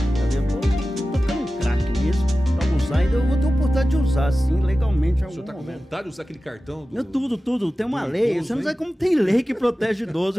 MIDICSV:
0, 0, Header, 1, 7, 480
1, 0, Start_track
1, 0, Key_signature, -3, "minor"
1, 0, Tempo, 659341
1, 462, Time_signature, 4, 2, 24, 8
1, 6569, End_track
2, 0, Start_track
2, 0, Title_t, "Analog synth pad"
2, 0, Program_c, 0, 89
2, 0, Note_on_c, 0, 67, 81
2, 0, Note_on_c, 0, 74, 72
2, 0, Note_on_c, 0, 77, 73
2, 0, Note_on_c, 0, 79, 91
2, 432, Note_off_c, 0, 79, 0
2, 442, Note_off_c, 0, 77, 0
2, 443, Note_off_c, 0, 74, 0
2, 466, Note_on_c, 0, 82, 90
2, 467, Note_on_c, 0, 74, 73
2, 2112, Note_off_c, 0, 67, 0
2, 2127, Note_off_c, 0, 82, 0
2, 2128, Note_off_c, 0, 74, 0
2, 2137, Note_on_c, 0, 72, 73
2, 2137, Note_on_c, 0, 79, 89
2, 2138, Note_on_c, 0, 51, 81
2, 2138, Note_on_c, 0, 70, 72
2, 4853, Note_off_c, 0, 51, 0
2, 4853, Note_off_c, 0, 70, 0
2, 4853, Note_off_c, 0, 72, 0
2, 4853, Note_off_c, 0, 79, 0
2, 6569, End_track
3, 0, Start_track
3, 0, Title_t, "Oud"
3, 0, Program_c, 1, 24
3, 0, Note_on_c, 1, 62, 93
3, 454, Note_on_c, 1, 67, 103
3, 480, Note_off_c, 1, 62, 0
3, 512, Note_off_c, 1, 67, 0
3, 515, Note_on_c, 1, 65, 90
3, 565, Note_off_c, 1, 65, 0
3, 568, Note_on_c, 1, 67, 106
3, 884, Note_off_c, 1, 67, 0
3, 892, Note_on_c, 1, 67, 73
3, 932, Note_off_c, 1, 67, 0
3, 935, Note_on_c, 1, 65, 95
3, 1171, Note_on_c, 1, 63, 85
3, 1186, Note_off_c, 1, 65, 0
3, 2108, Note_off_c, 1, 63, 0
3, 2141, Note_on_c, 1, 60, 84
3, 5231, Note_off_c, 1, 60, 0
3, 6569, End_track
4, 0, Start_track
4, 0, Title_t, "Harp"
4, 0, Program_c, 2, 46
4, 0, Note_on_c, 2, 55, 99
4, 0, Note_on_c, 2, 60, 80
4, 0, Note_on_c, 2, 62, 82
4, 0, Note_on_c, 2, 72, 78
4, 112, Note_on_c, 2, 70, 73
4, 349, Note_off_c, 2, 62, 0
4, 352, Note_on_c, 2, 62, 74
4, 450, Note_off_c, 2, 55, 0
4, 458, Note_on_c, 2, 55, 97
4, 703, Note_off_c, 2, 72, 0
4, 830, Note_on_c, 2, 67, 100
4, 1309, Note_off_c, 2, 62, 0
4, 1312, Note_on_c, 2, 62, 77
4, 1412, Note_off_c, 2, 55, 0
4, 1420, Note_on_c, 2, 55, 95
4, 1656, Note_off_c, 2, 70, 0
4, 1789, Note_off_c, 2, 60, 0
4, 1792, Note_on_c, 2, 60, 75
4, 1900, Note_on_c, 2, 63, 106
4, 1944, Note_off_c, 2, 62, 0
4, 2033, Note_on_c, 2, 62, 96
4, 2076, Note_off_c, 2, 63, 0
4, 2136, Note_off_c, 2, 60, 0
4, 2139, Note_on_c, 2, 60, 94
4, 2179, Note_off_c, 2, 55, 0
4, 2544, Note_off_c, 2, 67, 0
4, 4070, Note_off_c, 2, 62, 0
4, 4323, Note_off_c, 2, 60, 0
4, 6569, End_track
5, 0, Start_track
5, 0, Title_t, "Felt piano"
5, 0, Program_c, 3, 0
5, 0, Note_on_c, 3, 53, 91
5, 0, Note_on_c, 3, 55, 82
5, 0, Note_on_c, 3, 60, 86
5, 0, Note_on_c, 3, 62, 104
5, 427, Note_off_c, 3, 53, 0
5, 432, Note_off_c, 3, 55, 0
5, 435, Note_off_c, 3, 60, 0
5, 441, Note_off_c, 3, 62, 0
5, 452, Note_on_c, 3, 53, 89
5, 456, Note_on_c, 3, 55, 78
5, 461, Note_on_c, 3, 58, 84
5, 463, Note_on_c, 3, 62, 100
5, 671, Note_off_c, 3, 53, 0
5, 674, Note_off_c, 3, 55, 0
5, 676, Note_off_c, 3, 58, 0
5, 677, Note_off_c, 3, 62, 0
5, 690, Note_on_c, 3, 53, 90
5, 695, Note_on_c, 3, 55, 83
5, 698, Note_on_c, 3, 58, 86
5, 705, Note_on_c, 3, 62, 99
5, 821, Note_off_c, 3, 53, 0
5, 823, Note_off_c, 3, 55, 0
5, 825, Note_off_c, 3, 58, 0
5, 828, Note_off_c, 3, 62, 0
5, 1158, Note_on_c, 3, 53, 90
5, 1167, Note_on_c, 3, 55, 91
5, 1178, Note_on_c, 3, 58, 86
5, 1187, Note_on_c, 3, 74, 102
5, 2113, Note_on_c, 3, 51, 88
5, 2118, Note_off_c, 3, 55, 0
5, 2129, Note_on_c, 3, 55, 83
5, 2130, Note_off_c, 3, 53, 0
5, 2132, Note_off_c, 3, 58, 0
5, 2143, Note_on_c, 3, 58, 83
5, 2145, Note_off_c, 3, 74, 0
5, 2158, Note_on_c, 3, 62, 99
5, 5202, Note_off_c, 3, 51, 0
5, 5218, Note_off_c, 3, 55, 0
5, 5233, Note_off_c, 3, 58, 0
5, 5247, Note_off_c, 3, 62, 0
5, 6569, End_track
6, 0, Start_track
6, 0, Title_t, "Analog synth bass"
6, 0, Program_c, 4, 38
6, 0, Note_on_c, 4, 34, 86
6, 224, Note_on_c, 4, 31, 79
6, 235, Note_off_c, 4, 34, 0
6, 387, Note_off_c, 4, 31, 0
6, 463, Note_on_c, 4, 36, 103
6, 548, Note_off_c, 4, 36, 0
6, 1182, Note_on_c, 4, 36, 82
6, 1346, Note_off_c, 4, 36, 0
6, 1418, Note_on_c, 4, 36, 89
6, 1793, Note_on_c, 4, 39, 87
6, 1804, Note_off_c, 4, 36, 0
6, 1863, Note_off_c, 4, 39, 0
6, 1900, Note_on_c, 4, 36, 89
6, 2065, Note_off_c, 4, 36, 0
6, 2144, Note_on_c, 4, 36, 96
6, 3794, Note_off_c, 4, 36, 0
6, 6569, End_track
7, 0, Start_track
7, 0, Title_t, "Drums"
7, 112, Note_on_c, 9, 46, 49
7, 185, Note_off_c, 9, 46, 0
7, 224, Note_on_c, 9, 69, 75
7, 297, Note_off_c, 9, 69, 0
7, 359, Note_on_c, 9, 69, 32
7, 432, Note_off_c, 9, 69, 0
7, 459, Note_on_c, 9, 46, 70
7, 462, Note_on_c, 9, 36, 110
7, 465, Note_on_c, 9, 69, 41
7, 532, Note_off_c, 9, 46, 0
7, 534, Note_off_c, 9, 36, 0
7, 537, Note_off_c, 9, 69, 0
7, 594, Note_on_c, 9, 46, 44
7, 599, Note_on_c, 9, 69, 29
7, 667, Note_off_c, 9, 46, 0
7, 672, Note_off_c, 9, 69, 0
7, 705, Note_on_c, 9, 69, 79
7, 778, Note_off_c, 9, 69, 0
7, 831, Note_on_c, 9, 46, 32
7, 835, Note_on_c, 9, 36, 101
7, 837, Note_on_c, 9, 69, 34
7, 904, Note_off_c, 9, 46, 0
7, 908, Note_off_c, 9, 36, 0
7, 909, Note_off_c, 9, 69, 0
7, 937, Note_on_c, 9, 38, 99
7, 937, Note_on_c, 9, 46, 67
7, 943, Note_on_c, 9, 69, 46
7, 1010, Note_off_c, 9, 38, 0
7, 1010, Note_off_c, 9, 46, 0
7, 1015, Note_off_c, 9, 69, 0
7, 1070, Note_on_c, 9, 46, 47
7, 1076, Note_on_c, 9, 69, 31
7, 1143, Note_off_c, 9, 46, 0
7, 1148, Note_off_c, 9, 69, 0
7, 1182, Note_on_c, 9, 69, 74
7, 1254, Note_off_c, 9, 69, 0
7, 1310, Note_on_c, 9, 46, 30
7, 1314, Note_on_c, 9, 36, 63
7, 1315, Note_on_c, 9, 69, 31
7, 1383, Note_off_c, 9, 46, 0
7, 1387, Note_off_c, 9, 36, 0
7, 1388, Note_off_c, 9, 69, 0
7, 1418, Note_on_c, 9, 46, 69
7, 1424, Note_on_c, 9, 69, 41
7, 1491, Note_off_c, 9, 46, 0
7, 1496, Note_off_c, 9, 69, 0
7, 1549, Note_on_c, 9, 46, 49
7, 1555, Note_on_c, 9, 69, 32
7, 1622, Note_off_c, 9, 46, 0
7, 1627, Note_off_c, 9, 69, 0
7, 1663, Note_on_c, 9, 69, 80
7, 1736, Note_off_c, 9, 69, 0
7, 1791, Note_on_c, 9, 46, 33
7, 1796, Note_on_c, 9, 69, 32
7, 1863, Note_off_c, 9, 46, 0
7, 1869, Note_off_c, 9, 69, 0
7, 1900, Note_on_c, 9, 38, 111
7, 1900, Note_on_c, 9, 46, 70
7, 1906, Note_on_c, 9, 69, 42
7, 1973, Note_off_c, 9, 38, 0
7, 1973, Note_off_c, 9, 46, 0
7, 1978, Note_off_c, 9, 69, 0
7, 2032, Note_on_c, 9, 46, 49
7, 2038, Note_on_c, 9, 69, 32
7, 2105, Note_off_c, 9, 46, 0
7, 2110, Note_off_c, 9, 69, 0
7, 2141, Note_on_c, 9, 36, 119
7, 2214, Note_off_c, 9, 36, 0
7, 6569, End_track
0, 0, End_of_file